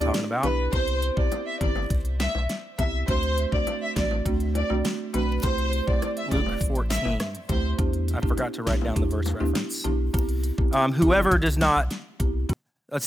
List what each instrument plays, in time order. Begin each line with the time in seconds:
0.00 sub bass D2, marimba B3 D4 E4 G4
0.14 snare, closed hi-hat
0.43 sub bass B1, marimba B3 D4 E4 G4, violin section B4, closed hi-hat, low bongo
0.72 sub bass C2, marimba B3 C4 E4 G4, violin section C5, kick, closed hi-hat
0.87 closed hi-hat
1.02 closed hi-hat
1.16 sub bass B1, marimba B3 C4 E4 G4, violin section D5, kick
1.32 closed hi-hat, high bongo
1.46 violin section E5
1.60 sub bass G1, marimba B3 C4 E4 G4, violin section D5, kick, closed hi-hat, low bongo
1.75 high bongo
1.90 sub bass C2, kick, closed hi-hat
2.05 closed hi-hat
2.20 violin section E5, snare, closed hi-hat, high bongo
2.35 sub bass B1, high bongo
2.49 snare, closed hi-hat
2.78 sub bass C2, marimba B3 C4 E4 G4, violin section E5, kick, closed hi-hat, low bongo
3.08 sub bass D2, marimba A3 C4 D4 F#4, violin section C5, kick, closed hi-hat
3.23 closed hi-hat
3.38 closed hi-hat
3.52 sub bass C2, marimba A3 C4 D4 F#4, violin section D5, kick
3.67 closed hi-hat, high bongo
3.82 violin section E5
3.96 sub bass A1, marimba A3 C4 D4 F#4, violin section D5, kick, snare, closed hi-hat, low bongo
4.11 high bongo
4.25 sub bass D2, marimba A3 C4 D4 F#4, kick, closed hi-hat
4.40 closed hi-hat
4.55 violin section D5, closed hi-hat, high bongo
4.69 sub bass C2, marimba A3 C4 D4 F#4, high bongo
4.85 snare, closed hi-hat
5.14 sub bass B1, marimba A3 C4 D4 F#4, violin section B4, closed hi-hat, low bongo
5.43 sub bass C2, marimba A3 C4 E4 G4, violin section C5, kick, closed hi-hat
5.58 closed hi-hat
5.73 closed hi-hat
5.87 sub bass B1, marimba A3 C4 E4 G4, violin section D5, kick
6.02 cross-stick, closed hi-hat, high bongo
6.17 violin section E5, closed hi-hat
6.31 sub bass E1, marimba A3 C4 E4 G4, violin section D5, kick, closed hi-hat, low bongo
6.46 high bongo
6.61 sub bass A1, kick, closed hi-hat
6.75 closed hi-hat
6.90 violin section E5, snare, closed hi-hat, high bongo
7.05 sub bass G1, high bongo
7.20 cross-stick, snare, closed hi-hat
7.35 closed hi-hat
7.49 sub bass D2, marimba A3 C4 E4 G4, violin section C5, kick, closed hi-hat, low bongo
7.78 sub bass E2, marimba B3 D4 E4 G4, kick, closed hi-hat
7.93 closed hi-hat
8.08 closed hi-hat
8.22 sub bass D2, marimba B3 D4 E4 G4, kick
8.37 closed hi-hat, high bongo
8.66 sub bass B1, marimba B3 D4 E4 G4, kick, snare, closed hi-hat, low bongo
8.81 high bongo
8.96 sub bass E2, marimba B3 D4 E4 G4, kick, closed hi-hat
9.11 closed hi-hat
9.26 closed hi-hat, high bongo
9.40 sub bass D2, marimba B3 D4 E4 G4, high bongo
9.55 snare, closed hi-hat
9.84 sub bass B1, marimba B3 D4 E4 G4, closed hi-hat, low bongo
10.14 sub bass C2, marimba B3 C4 E4 G4, kick, closed hi-hat
10.29 closed hi-hat
10.43 closed hi-hat
10.58 sub bass B1, marimba B3 C4 E4 G4, kick
10.73 closed hi-hat
11.02 sub bass G1, marimba B3 C4 E4 G4, kick, closed hi-hat
11.31 sub bass C2, kick, closed hi-hat
11.46 closed hi-hat
11.61 snare, closed hi-hat
11.76 sub bass B1
11.90 snare, closed hi-hat
12.20 sub bass C2, marimba B3 C4 E4 G4, kick, closed hi-hat
12.49 marimba A3 C4 D4 F#4, kick, closed hi-hat